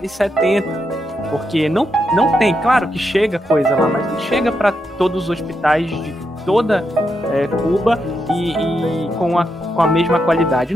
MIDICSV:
0, 0, Header, 1, 2, 480
1, 0, Start_track
1, 0, Tempo, 524017
1, 1076, Time_signature, 3, 2, 24, 8
1, 4421, Tempo, 546448
1, 5861, Tempo, 523560
1, 9667, End_track
2, 0, Start_track
2, 0, Title_t, "Upright piano"
2, 0, Program_c, 0, 0
2, 0, Control_c, 0, 64, 127
2, 0, Note_on_c, 0, 37, 46
2, 335, Note_on_c, 0, 76, 92
2, 356, Note_on_c, 0, 68, 58
2, 358, Note_on_c, 0, 71, 60
2, 592, Note_on_c, 0, 52, 39
2, 594, Note_on_c, 0, 59, 38
2, 598, Note_on_c, 0, 61, 44
2, 823, Note_on_c, 0, 73, 56
2, 842, Note_off_c, 0, 76, 0
2, 1042, Note_off_c, 0, 37, 0
2, 1042, Note_off_c, 0, 68, 0
2, 1043, Note_off_c, 0, 71, 0
2, 1053, Note_off_c, 0, 73, 0
2, 1061, Note_off_c, 0, 52, 0
2, 1062, Note_off_c, 0, 59, 0
2, 1064, Note_off_c, 0, 61, 0
2, 1079, Note_on_c, 0, 32, 52
2, 1775, Note_on_c, 0, 80, 88
2, 1908, Note_off_c, 0, 80, 0
2, 1908, Note_on_c, 0, 82, 86
2, 2023, Note_on_c, 0, 80, 87
2, 2030, Note_on_c, 0, 52, 45
2, 2033, Note_on_c, 0, 59, 40
2, 2034, Note_off_c, 0, 82, 0
2, 2036, Note_on_c, 0, 61, 52
2, 2137, Note_on_c, 0, 78, 81
2, 2151, Note_off_c, 0, 80, 0
2, 2253, Note_on_c, 0, 76, 53
2, 2267, Note_off_c, 0, 78, 0
2, 2474, Note_off_c, 0, 32, 0
2, 2483, Note_off_c, 0, 76, 0
2, 2493, Note_off_c, 0, 52, 0
2, 2495, Note_off_c, 0, 59, 0
2, 2496, Note_off_c, 0, 61, 0
2, 2507, Note_on_c, 0, 42, 63
2, 2519, Control_c, 0, 64, 0
2, 2698, Control_c, 0, 64, 127
2, 3208, Note_on_c, 0, 75, 83
2, 3326, Note_off_c, 0, 75, 0
2, 3344, Note_on_c, 0, 76, 90
2, 3460, Note_on_c, 0, 73, 85
2, 3463, Note_on_c, 0, 52, 50
2, 3465, Note_on_c, 0, 70, 64
2, 3466, Note_off_c, 0, 76, 0
2, 3466, Note_on_c, 0, 64, 60
2, 3467, Note_on_c, 0, 58, 55
2, 3469, Note_on_c, 0, 54, 46
2, 3470, Note_on_c, 0, 56, 45
2, 3901, Note_off_c, 0, 42, 0
2, 3905, Note_off_c, 0, 73, 0
2, 3908, Note_off_c, 0, 70, 0
2, 3909, Note_off_c, 0, 64, 0
2, 3926, Note_off_c, 0, 52, 0
2, 3928, Note_off_c, 0, 58, 0
2, 3929, Note_off_c, 0, 54, 0
2, 3929, Note_off_c, 0, 56, 0
2, 3938, Note_on_c, 0, 37, 48
2, 3952, Note_on_c, 0, 64, 55
2, 3952, Note_on_c, 0, 73, 75
2, 3953, Control_c, 0, 64, 0
2, 3954, Note_on_c, 0, 68, 50
2, 4092, Control_c, 0, 64, 127
2, 4900, Note_on_c, 0, 52, 39
2, 4905, Note_on_c, 0, 59, 32
2, 4907, Note_on_c, 0, 61, 39
2, 5116, Note_off_c, 0, 73, 0
2, 5117, Note_off_c, 0, 64, 0
2, 5118, Note_off_c, 0, 68, 0
2, 5353, Note_off_c, 0, 37, 0
2, 5374, Note_off_c, 0, 52, 0
2, 5376, Note_off_c, 0, 59, 0
2, 5378, Note_off_c, 0, 61, 0
2, 5381, Note_on_c, 0, 40, 50
2, 5400, Control_c, 0, 64, 0
2, 5563, Control_c, 0, 64, 127
2, 5625, Note_on_c, 0, 47, 38
2, 5863, Note_on_c, 0, 51, 48
2, 6081, Note_on_c, 0, 71, 64
2, 6087, Note_off_c, 0, 47, 0
2, 6101, Note_on_c, 0, 47, 37
2, 6319, Note_on_c, 0, 75, 75
2, 6342, Note_off_c, 0, 71, 0
2, 6344, Note_on_c, 0, 56, 48
2, 6556, Note_off_c, 0, 75, 0
2, 6566, Note_on_c, 0, 73, 57
2, 6567, Note_off_c, 0, 47, 0
2, 6581, Note_on_c, 0, 47, 44
2, 6784, Note_off_c, 0, 40, 0
2, 6797, Note_off_c, 0, 51, 0
2, 6819, Note_on_c, 0, 71, 72
2, 6822, Note_off_c, 0, 73, 0
2, 6830, Note_on_c, 0, 35, 54
2, 6834, Note_on_c, 0, 68, 58
2, 7046, Note_off_c, 0, 47, 0
2, 7059, Note_on_c, 0, 47, 45
2, 7271, Note_off_c, 0, 56, 0
2, 7301, Note_on_c, 0, 51, 48
2, 7521, Note_off_c, 0, 47, 0
2, 7535, Note_on_c, 0, 47, 40
2, 7537, Note_on_c, 0, 78, 63
2, 7762, Note_off_c, 0, 78, 0
2, 7772, Note_on_c, 0, 76, 68
2, 7779, Note_on_c, 0, 56, 55
2, 7981, Note_off_c, 0, 71, 0
2, 7989, Note_off_c, 0, 68, 0
2, 8000, Note_off_c, 0, 76, 0
2, 8007, Note_off_c, 0, 47, 0
2, 8021, Note_on_c, 0, 47, 57
2, 8026, Note_on_c, 0, 71, 66
2, 8227, Note_off_c, 0, 35, 0
2, 8233, Note_off_c, 0, 51, 0
2, 8246, Note_off_c, 0, 56, 0
2, 8247, Note_off_c, 0, 71, 0
2, 8254, Note_off_c, 0, 47, 0
2, 8260, Note_on_c, 0, 45, 62
2, 8274, Control_c, 0, 64, 0
2, 8437, Control_c, 0, 64, 127
2, 8497, Note_on_c, 0, 52, 53
2, 8743, Note_on_c, 0, 57, 50
2, 8955, Note_on_c, 0, 69, 91
2, 8967, Note_off_c, 0, 52, 0
2, 8981, Note_on_c, 0, 52, 47
2, 9185, Note_on_c, 0, 71, 98
2, 9189, Note_off_c, 0, 69, 0
2, 9212, Note_on_c, 0, 61, 63
2, 9442, Note_on_c, 0, 69, 78
2, 9445, Note_off_c, 0, 52, 0
2, 9451, Note_off_c, 0, 71, 0
2, 9458, Note_on_c, 0, 52, 50
2, 9665, Note_off_c, 0, 45, 0
2, 9667, Note_off_c, 0, 52, 0
2, 9667, Note_off_c, 0, 57, 0
2, 9667, Note_off_c, 0, 61, 0
2, 9667, Note_off_c, 0, 69, 0
2, 9667, End_track
0, 0, End_of_file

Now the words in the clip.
e 70. Porque não, não tem, claro que chega coisa lá, mas não chega para todos os hospitais de toda é, Cuba e, e, com, a, com a mesma qualidade.